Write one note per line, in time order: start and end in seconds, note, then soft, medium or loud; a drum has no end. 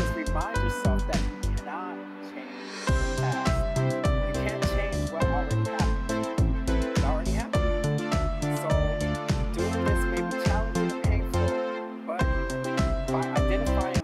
0.00 0.11 A1 loud
0.00 0.53 A3 medium
0.00 0.52 C4 medium
0.00 0.53 E4 medium
0.00 0.57 C5 medium
0.26 0.40 F1 loud
0.26 closed hi-hat medium
0.41 closed hi-hat medium
0.54 0.69 G1 loud
0.54 2.86 G3 medium
0.54 2.86 B3 medium
0.54 2.86 D4 medium
0.54 2.26 B4 medium
0.54 closed hi-hat medium
0.85 0.98 G2 medium
0.85 kick loud
0.85 closed hi-hat medium
0.99 closed hi-hat medium
1.14 1.27 G1 loud
1.14 snare loud
1.14 closed hi-hat medium
1.43 1.56 G1 loud
1.43 closed hi-hat medium
1.57 closed hi-hat soft
1.72 reverse cymbal medium
2.87 3.02 C2 loud
2.87 5.19 C3 medium
2.87 5.19 G3 medium
2.87 3.11 C4 medium
2.87 5.19 D4 medium
2.87 3.11 E4 medium
2.87 3.11 G4 medium
2.87 3.48 C5 loud
2.87 3.11 C5 medium
2.87 9.54 E5 loud
2.87 kick loud
2.87 closed hi-hat medium
2.87 crash loud
3.18 3.31 C3 loud
3.18 closed hi-hat medium
3.32 3.55 C4 medium
3.32 3.55 E4 medium
3.32 3.55 G4 medium
3.32 3.55 C5 medium
3.32 closed hi-hat medium
3.45 3.60 C2 loud
3.45 4.06 E5 loud
3.45 kick loud
3.45 snare loud
3.45 closed hi-hat medium
3.76 3.89 C3 loud
3.76 3.98 C4 medium
3.76 3.98 E4 medium
3.76 3.98 G4 medium
3.76 3.98 C5 medium
3.76 closed hi-hat medium
3.90 closed hi-hat medium
4.04 4.18 C2 loud
4.04 4.59 D5 loud
4.04 kick loud
4.04 closed hi-hat medium
4.20 4.27 G4 medium
4.20 4.27 B4 medium
4.34 4.48 C2 loud
4.34 4.79 C4 medium
4.34 4.79 E4 medium
4.34 4.79 G4 medium
4.34 4.79 C5 medium
4.34 closed hi-hat medium
4.49 closed hi-hat soft
4.62 4.77 B1 loud
4.62 5.23 D5 loud
4.62 kick loud
4.62 snare loud
4.62 closed hi-hat medium
4.92 5.06 D2 medium
4.92 open hi-hat medium
5.07 closed hi-hat medium
5.20 5.35 A1 loud
5.20 12.17 A3 medium
5.20 7.52 C4 medium
5.20 5.44 C4 medium
5.20 5.44 E4 medium
5.20 5.44 A4 medium
5.20 6.33 C5 medium
5.20 5.44 C5 medium
5.20 kick loud
5.20 closed hi-hat medium
5.51 5.64 A2 medium
5.51 closed hi-hat medium
5.65 5.88 C4 medium
5.65 5.88 E4 medium
5.65 5.88 A4 medium
5.65 5.88 C5 medium
5.65 closed hi-hat medium
5.80 5.93 A1 loud
5.80 kick loud
5.80 snare loud
5.80 closed hi-hat medium
6.09 6.22 A2 medium
6.09 6.31 C4 medium
6.09 6.31 E4 medium
6.09 6.31 A4 medium
6.09 6.31 C5 loud
6.09 closed hi-hat medium
6.23 closed hi-hat medium
6.38 6.51 A1 loud
6.38 kick loud
6.38 closed hi-hat medium
6.53 6.60 A4 loud
6.53 6.60 C5 loud
6.67 6.81 A1 loud
6.67 7.12 C4 medium
6.67 7.12 E4 medium
6.67 7.12 A4 medium
6.67 7.12 B4 loud
6.67 closed hi-hat medium
6.82 closed hi-hat soft
6.96 7.10 G1 medium
6.96 kick loud
6.96 snare loud
6.96 closed hi-hat medium
7.25 7.39 A1 loud
7.25 open hi-hat medium
7.40 closed hi-hat medium
7.53 7.68 D2 loud
7.53 9.57 D3 medium
7.53 7.77 D4 medium
7.53 7.77 F4 medium
7.53 12.17 F4 loud
7.53 7.77 A4 medium
7.53 8.14 D5 loud
7.53 7.77 D5 medium
7.53 kick loud
7.53 closed hi-hat medium
7.84 7.97 D3 loud
7.84 closed hi-hat medium
7.98 8.21 D4 medium
7.98 8.21 F4 medium
7.98 8.21 A4 medium
7.98 8.21 D5 medium
7.98 closed hi-hat medium
8.12 8.26 D2 loud
8.12 8.72 E5 loud
8.12 kick loud
8.12 snare loud
8.12 closed hi-hat medium
8.42 8.55 D3 loud
8.42 8.64 D4 medium
8.42 8.64 F4 medium
8.42 8.64 A4 medium
8.42 8.64 D5 medium
8.42 closed hi-hat medium
8.57 closed hi-hat medium
8.70 8.84 D2 loud
8.70 9.90 D5 loud
8.70 kick loud
8.70 closed hi-hat medium
8.86 8.93 A4 medium
8.86 8.93 D5 medium
9.00 9.14 D2 medium
9.00 9.45 D4 medium
9.00 9.45 F4 medium
9.00 9.45 A4 medium
9.00 9.45 D5 medium
9.00 closed hi-hat medium
9.15 closed hi-hat soft
9.29 9.43 C2 medium
9.29 kick loud
9.29 snare loud
9.29 closed hi-hat medium
9.59 9.98 F2 loud
9.59 14.01 C4 medium
9.59 10.17 C4 loud
9.59 10.17 F4 medium
9.59 10.17 A4 medium
9.59 10.17 C5 loud
9.59 open hi-hat medium
9.73 closed hi-hat medium
9.86 10.99 C5 medium
9.86 kick loud
9.86 closed hi-hat medium
10.17 10.30 F3 loud
10.17 closed hi-hat medium
10.31 10.54 C4 medium
10.31 10.54 F4 medium
10.31 10.54 A4 medium
10.31 10.54 C5 medium
10.31 closed hi-hat medium
10.46 10.59 F2 loud
10.46 kick loud
10.46 snare loud
10.46 closed hi-hat medium
10.75 10.88 F3 medium
10.75 10.97 C4 medium
10.75 10.97 F4 medium
10.75 10.97 A4 medium
10.75 10.97 C5 loud
10.75 closed hi-hat medium
10.90 closed hi-hat medium
11.04 11.17 F2 loud
11.04 kick loud
11.04 closed hi-hat medium
11.19 11.26 A4 loud
11.19 11.26 C5 loud
11.33 11.47 F2 loud
11.33 11.78 C4 loud
11.33 11.78 F4 medium
11.33 11.78 A4 medium
11.33 11.78 C5 loud
11.33 closed hi-hat medium
11.48 closed hi-hat soft
12.19 12.34 C2 loud
12.19 14.01 C3 medium
12.19 12.43 C4 medium
12.19 14.01 D4 medium
12.19 12.43 E4 medium
12.19 12.43 G4 medium
12.19 12.80 C5 loud
12.19 12.43 C5 medium
12.19 14.01 E5 medium
12.19 kick loud
12.19 closed hi-hat medium
12.50 12.63 C3 loud
12.50 closed hi-hat medium
12.64 12.87 C4 medium
12.64 12.87 E4 medium
12.64 12.87 G4 medium
12.64 12.87 C5 medium
12.64 closed hi-hat medium
12.77 12.92 C2 loud
12.77 13.38 E5 loud
12.77 kick loud
12.77 snare loud
12.77 closed hi-hat medium
13.08 13.21 C3 loud
13.08 13.30 C4 medium
13.08 13.30 E4 medium
13.08 13.30 G4 medium
13.08 13.30 C5 medium
13.08 closed hi-hat medium
13.22 closed hi-hat medium
13.36 13.50 C2 loud
13.36 14.01 D5 loud
13.36 kick loud
13.36 closed hi-hat medium
13.52 13.59 G4 medium
13.52 13.59 C5 medium
13.66 13.80 C2 loud
13.66 14.01 C4 medium
13.66 14.01 E4 medium
13.66 14.01 G4 medium
13.66 14.01 C5 medium
13.66 closed hi-hat medium
13.81 closed hi-hat soft
13.95 14.01 B1 loud
13.95 kick loud
13.95 snare loud
13.95 closed hi-hat medium